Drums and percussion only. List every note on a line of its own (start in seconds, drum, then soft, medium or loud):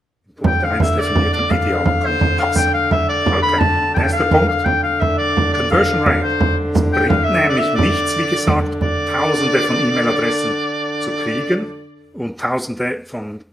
0.44 frame drum medium
0.80 frame drum medium
0.98 frame drum soft
1.16 frame drum medium
1.51 frame drum medium
1.85 frame drum medium
2.03 frame drum soft
2.21 frame drum medium
2.55 frame drum medium
2.91 frame drum medium
3.09 frame drum soft
3.26 frame drum medium
3.61 frame drum medium
3.96 frame drum medium
4.14 frame drum soft
4.31 frame drum medium
4.66 frame drum medium
5.02 frame drum medium
5.20 frame drum soft
5.37 frame drum medium
5.72 frame drum medium
6.06 frame drum medium
6.24 frame drum soft
6.41 frame drum medium
6.75 frame drum medium
7.10 frame drum medium
7.28 frame drum soft
7.79 frame drum medium
8.47 frame drum medium
8.64 frame drum soft
8.81 frame drum medium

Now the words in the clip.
in Punkt 1 definierten idealen Kunden passen. Okay, nächster Punkt. Conversion Rate. Es bringt nämlich nichts, wie gesagt, tausende von E-Mail-Adressen zu kriegen und Tausende von